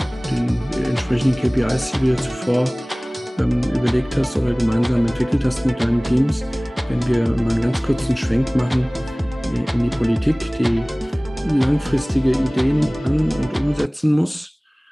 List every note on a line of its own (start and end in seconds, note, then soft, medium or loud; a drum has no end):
0.00 0.12 F#3 loud
0.00 3.35 A3 medium
0.00 3.35 D4 medium
0.00 0.12 F#4 medium
0.00 0.39 F#4 loud
0.00 3.35 F#4 loud
0.00 0.39 F#5 loud
0.12 0.21 A3 loud
0.12 0.21 A4 medium
0.12 tambourine soft
0.24 0.40 F#1 loud
0.24 0.33 A3 medium
0.24 0.33 A4 medium
0.24 mid tom loud
0.24 open hi-hat medium
0.24 tambourine medium
0.36 0.45 F#4 medium
0.36 0.45 F#5 medium
0.36 closed hi-hat soft
0.36 tambourine soft
0.48 0.54 F#3 medium
0.48 1.84 D4 loud
0.48 0.54 F#4 medium
0.48 1.84 D5 loud
0.48 kick loud
0.48 closed hi-hat soft
0.48 tambourine medium
0.61 0.69 A3 medium
0.61 0.69 A4 medium
0.61 tambourine soft
0.72 0.89 F#1 medium
0.72 0.82 D4 medium
0.72 0.82 D5 medium
0.72 open hi-hat loud
0.72 tambourine medium
0.85 0.94 F#4 loud
0.85 0.94 F#5 medium
0.85 closed hi-hat soft
0.85 tambourine soft
0.97 1.06 F#3 loud
0.97 1.06 F#4 medium
0.97 kick loud
0.97 clap loud
0.97 closed hi-hat soft
0.97 tambourine medium
1.09 1.20 A3 loud
1.09 1.20 A4 medium
1.09 tambourine soft
1.21 1.37 E1 loud
1.21 1.33 D4 medium
1.21 1.33 D5 medium
1.21 mid tom medium
1.21 open hi-hat medium
1.21 tambourine medium
1.33 1.42 F#4 medium
1.33 1.42 F#5 medium
1.33 closed hi-hat soft
1.33 tambourine soft
1.45 1.57 F#3 loud
1.45 1.57 F#4 medium
1.45 kick loud
1.45 closed hi-hat soft
1.45 tambourine soft
1.57 1.66 A3 loud
1.57 1.66 A4 medium
1.57 closed hi-hat soft
1.57 tambourine soft
1.69 1.85 F#1 loud
1.69 1.78 A3 medium
1.69 1.78 A4 medium
1.69 open hi-hat loud
1.69 tambourine loud
1.82 1.90 F#4 medium
1.82 1.91 F#5 medium
1.82 closed hi-hat soft
1.82 tambourine soft
1.93 1.99 F#3 medium
1.93 2.81 E4 loud
1.93 1.99 F#4 medium
1.93 2.81 E5 loud
1.93 kick loud
1.93 clap loud
1.93 closed hi-hat soft
1.93 tambourine soft
2.06 2.15 A3 medium
2.06 2.15 A4 medium
2.06 closed hi-hat soft
2.06 tambourine soft
2.18 2.34 F#1 loud
2.18 2.27 D4 medium
2.18 2.27 D5 medium
2.18 clap medium
2.18 mid tom medium
2.18 open hi-hat medium
2.18 tambourine loud
2.30 2.39 F#4 loud
2.30 2.39 F#5 medium
2.30 closed hi-hat soft
2.30 tambourine soft
2.42 2.51 F#3 loud
2.42 2.51 F#4 medium
2.42 closed hi-hat soft
2.42 tambourine soft
2.54 2.65 A3 loud
2.54 2.66 A4 medium
2.54 closed hi-hat soft
2.54 tambourine soft
2.66 2.72 D5 medium
2.66 2.72 D6 medium
2.66 open hi-hat loud
2.66 tambourine medium
2.78 2.84 D4 medium
2.78 2.84 D5 medium
2.78 closed hi-hat soft
2.78 tambourine soft
2.90 3.35 F#4 loud
2.90 3.35 F#5 medium
2.90 2.99 F#5 medium
2.90 2.99 F#6 medium
2.90 clap loud
2.90 closed hi-hat soft
2.90 tambourine medium
3.03 3.11 D4 medium
3.03 3.11 D5 medium
3.03 closed hi-hat soft
3.03 tambourine soft
3.14 3.26 A3 medium
3.14 3.25 A4 medium
3.14 open hi-hat medium
3.14 tambourine medium
3.26 3.36 A3 medium
3.26 3.36 A4 medium
3.26 closed hi-hat soft
3.26 tambourine soft
3.39 11.09 C3 medium
3.39 3.50 A3 loud
3.39 11.09 A3 medium
3.39 4.37 D4 loud
3.39 11.09 E4 medium
3.39 3.50 A4 medium
3.39 4.35 D5 loud
3.39 kick loud
3.39 closed hi-hat soft
3.51 3.60 C4 loud
3.51 3.60 C5 medium
3.51 closed hi-hat soft
3.63 3.79 A1 loud
3.63 3.72 C4 medium
3.63 3.72 C5 medium
3.63 open hi-hat loud
3.75 3.84 A4 medium
3.75 3.84 A5 medium
3.75 closed hi-hat soft
3.87 3.93 A3 medium
3.87 3.93 A4 medium
3.87 kick loud
3.87 clap loud
3.87 closed hi-hat soft
3.99 4.08 C4 medium
3.99 4.08 C5 medium
4.11 4.27 A1 loud
4.11 4.20 E4 medium
4.11 4.20 E5 medium
4.11 mid tom medium
4.11 open hi-hat medium
4.23 4.32 A4 loud
4.23 4.32 A5 medium
4.23 closed hi-hat soft
4.35 4.45 A3 loud
4.35 5.71 B3 loud
4.35 4.45 A4 medium
4.35 5.71 B4 loud
4.35 kick loud
4.35 closed hi-hat soft
4.48 4.59 C4 loud
4.48 4.59 C5 medium
4.60 4.76 A1 medium
4.60 4.71 E4 medium
4.60 4.71 E5 medium
4.60 open hi-hat loud
4.72 4.81 A4 medium
4.72 4.81 A5 medium
4.72 closed hi-hat soft
4.84 4.95 A3 loud
4.84 4.95 A4 medium
4.84 kick loud
4.84 clap loud
4.84 closed hi-hat soft
4.96 5.05 C4 loud
4.96 5.05 C5 medium
5.08 5.24 G1 loud
5.08 5.17 C4 medium
5.08 5.17 C5 medium
5.08 mid tom medium
5.08 open hi-hat medium
5.20 5.29 A4 medium
5.20 5.29 A5 medium
5.20 closed hi-hat soft
5.32 5.38 A3 medium
5.32 5.38 A4 medium
5.32 kick loud
5.32 closed hi-hat soft
5.44 5.53 C4 medium
5.44 5.53 C5 medium
5.44 closed hi-hat soft
5.56 5.73 A1 loud
5.56 5.66 E4 medium
5.56 5.66 E5 medium
5.56 open hi-hat loud
5.69 5.78 A4 loud
5.69 5.78 A5 medium
5.69 closed hi-hat soft
5.80 6.68 A3 loud
5.80 5.90 A3 loud
5.80 6.68 A4 loud
5.80 5.90 A4 medium
5.80 kick loud
5.80 clap loud
5.80 closed hi-hat soft
5.93 6.04 C4 loud
5.93 6.04 C5 medium
6.05 6.21 A1 loud
6.05 6.16 E4 medium
6.05 6.16 E5 medium
6.05 clap medium
6.05 mid tom medium
6.05 open hi-hat medium
6.17 6.26 A4 medium
6.17 6.26 A5 medium
6.17 closed hi-hat soft
6.29 6.41 A3 loud
6.29 6.41 A4 medium
6.29 kick loud
6.29 closed hi-hat soft
6.41 6.50 C4 loud
6.41 6.50 C5 medium
6.53 6.69 A1 medium
6.53 6.62 C4 medium
6.53 6.62 C5 medium
6.53 open hi-hat loud
6.65 6.74 A4 medium
6.65 6.74 A5 medium
6.65 closed hi-hat soft
6.77 6.83 A3 medium
6.77 7.22 D4 loud
6.77 6.83 A4 medium
6.77 7.22 D5 loud
6.77 kick loud
6.77 clap loud
6.77 closed hi-hat soft
6.89 6.98 C4 medium
6.89 6.98 C5 medium
7.01 7.18 G1 loud
7.01 7.11 E4 medium
7.01 7.11 E5 medium
7.01 open hi-hat medium
7.14 7.23 A4 loud
7.14 7.23 A5 medium
7.14 closed hi-hat soft
7.26 7.35 A3 loud
7.26 8.13 E4 loud
7.26 7.35 A4 medium
7.26 8.13 E5 loud
7.26 kick loud
7.26 closed hi-hat soft
7.38 7.49 C4 loud
7.38 7.49 C5 medium
7.38 closed hi-hat soft
7.50 7.66 A1 loud
7.50 7.62 E4 medium
7.50 7.62 E5 medium
7.50 open hi-hat loud
7.62 7.71 A4 medium
7.62 7.71 A5 medium
7.62 closed hi-hat soft
7.74 7.86 A3 loud
7.74 7.86 A4 medium
7.74 kick loud
7.74 clap loud
7.74 closed hi-hat soft
7.86 7.95 C4 loud
7.86 7.95 C5 medium
7.98 8.14 A1 loud
7.98 8.07 C4 medium
7.98 8.07 C5 medium
7.98 mid tom medium
7.98 open hi-hat loud
8.11 8.20 A4 medium
8.11 8.20 A5 medium
8.11 closed hi-hat soft
8.22 8.28 A3 medium
8.22 9.58 C4 loud
8.22 8.28 A4 medium
8.22 9.58 C5 loud
8.22 kick loud
8.22 closed hi-hat soft
8.35 8.44 C4 medium
8.35 8.44 C5 medium
8.47 8.63 A1 medium
8.47 8.56 E4 medium
8.47 8.56 E5 medium
8.47 open hi-hat loud
8.59 8.68 A4 loud
8.59 8.68 A5 medium
8.59 closed hi-hat soft
8.71 8.80 A3 loud
8.71 8.80 A4 medium
8.71 kick loud
8.71 clap loud
8.71 closed hi-hat soft
8.83 8.94 C4 loud
8.83 8.94 C5 medium
8.95 9.11 G1 loud
8.95 9.07 E4 medium
8.95 9.07 E5 medium
8.95 mid tom medium
8.95 open hi-hat loud
9.07 9.16 A4 medium
9.07 9.16 A5 medium
9.07 closed hi-hat soft
9.19 9.31 A3 loud
9.19 9.31 A4 medium
9.19 kick loud
9.19 closed hi-hat soft
9.31 9.40 C4 loud
9.31 9.40 C5 medium
9.31 closed hi-hat soft
9.43 9.60 A1 loud
9.43 9.53 C4 medium
9.43 9.53 C5 medium
9.43 open hi-hat loud
9.56 9.65 A4 medium
9.56 9.65 A5 medium
9.56 closed hi-hat soft
9.68 9.73 A3 medium
9.68 10.66 E4 medium
9.68 9.73 A4 medium
9.68 10.64 E5 loud
9.68 kick loud
9.68 clap loud
9.68 closed hi-hat soft
9.80 9.89 C4 medium
9.80 9.89 C5 medium
9.80 closed hi-hat soft
9.92 10.08 A1 loud
9.92 10.01 E4 medium
9.92 10.01 E5 medium
9.92 clap medium
9.92 mid tom medium
9.92 open hi-hat medium
10.04 10.13 A4 loud
10.04 10.13 A5 medium
10.04 closed hi-hat soft
10.16 10.25 A3 loud
10.16 10.25 A4 medium
10.16 kick loud
10.16 closed hi-hat soft
10.28 10.40 C4 loud
10.28 10.40 C5 medium
10.40 10.56 A1 medium
10.40 10.49 E5 loud
10.40 10.49 E6 medium
10.40 open hi-hat loud
10.53 10.61 A4 medium
10.53 10.61 A5 medium
10.53 closed hi-hat soft
10.64 10.76 A3 medium
10.64 11.09 F#4 loud
10.64 10.76 A4 medium
10.64 11.09 F#5 medium
10.64 kick loud
10.64 clap loud
10.64 closed hi-hat soft
10.77 10.82 E4 loud
10.77 10.82 E5 medium
10.89 11.05 G1 loud
10.89 11.00 C5 medium
10.89 11.00 C6 medium
10.89 open hi-hat medium
11.01 11.06 A3 medium
11.01 11.06 A4 medium
11.01 closed hi-hat soft
11.13 13.86 G3 medium
11.13 11.24 G3 loud
11.13 13.86 D4 medium
11.13 12.00 G4 loud
11.13 11.24 G4 medium
11.13 13.04 A4 medium
11.13 13.86 B4 loud
11.13 12.00 G5 loud
11.13 kick loud
11.13 closed hi-hat soft
11.25 11.34 A3 loud
11.25 11.34 A4 medium
11.25 closed hi-hat soft
11.37 11.53 G1 loud
11.37 11.46 A3 medium
11.37 11.46 A4 medium
11.37 open hi-hat loud
11.49 11.58 D4 medium
11.49 11.58 D5 medium
11.49 closed hi-hat soft
11.61 11.67 G3 medium
11.61 11.67 G4 medium
11.61 kick loud
11.61 clap loud
11.61 closed hi-hat soft
11.74 11.82 A3 medium
11.74 11.82 A4 medium
11.85 12.01 G1 loud
11.85 11.95 B3 medium
11.85 11.95 B4 medium
11.85 mid tom medium
11.85 open hi-hat medium
11.98 12.07 D4 loud
11.98 12.07 D5 medium
11.98 closed hi-hat soft
12.09 12.19 G3 loud
12.09 13.45 E4 loud
12.09 12.19 G4 medium
12.09 13.45 E5 loud
12.09 kick loud
12.09 closed hi-hat soft
12.22 12.27 A3 medium
12.22 12.27 A4 medium
12.34 12.50 G1 medium
12.34 12.45 B3 medium
12.34 12.45 B4 medium
12.34 open hi-hat loud
12.46 12.55 D4 medium
12.46 12.55 D5 medium
12.46 closed hi-hat soft
12.58 12.70 G3 loud
12.58 12.70 G4 medium
12.58 kick loud
12.58 clap loud
12.58 closed hi-hat soft
12.70 12.79 A3 loud
12.70 12.79 A4 medium
12.82 12.98 D1 loud
12.82 12.91 A3 medium
12.82 12.91 A4 medium
12.82 mid tom medium
12.82 open hi-hat loud
12.95 13.03 D4 medium
12.95 13.03 D5 medium
12.95 closed hi-hat soft
13.06 13.12 G3 medium
13.06 13.86 G4 medium
13.06 13.12 G4 medium
13.06 kick loud
13.06 closed hi-hat soft
13.19 13.28 A3 medium
13.19 13.28 A4 medium
13.19 closed hi-hat soft
13.31 13.47 G1 loud
13.31 13.40 B3 medium
13.31 13.40 B4 medium
13.31 open hi-hat loud
13.43 13.52 D4 loud
13.43 13.52 D5 medium
13.43 closed hi-hat soft
13.55 13.64 G3 loud
13.55 13.86 D4 loud
13.55 13.64 G4 medium
13.55 13.86 D5 loud
13.55 kick loud
13.55 clap loud
13.55 closed hi-hat soft
13.67 13.72 A3 medium
13.67 13.72 A4 medium
13.79 13.86 G1 loud
13.79 13.86 B3 medium
13.79 13.86 B4 medium
13.79 clap medium
13.79 mid tom medium
13.79 open hi-hat medium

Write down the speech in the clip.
den entsprechenden KPIs, die du dir zuvor ähm, überlegt hast oder gemeinsam entwickelt hast mit deinen Teams? Wenn wir mal einen ganz kurzen Schwenk machen in die Politik, die langfristige Ideen an- und umsetzen muss